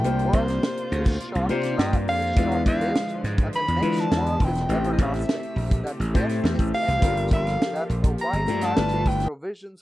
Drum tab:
HH |xxxx-xxxxxxx-xox|xxxx-xxxxxxx-xox|xxxx-xoxxxxx-xox|xxxx-xxxxxxx-xox|
SD |---oo------oo---|----o-o----oo--o|---oo------oo--o|---oo------oo--o|
BD |--o----o-----o--|o-o----o------o-|--o----o--o--o--|o-o----o------o-|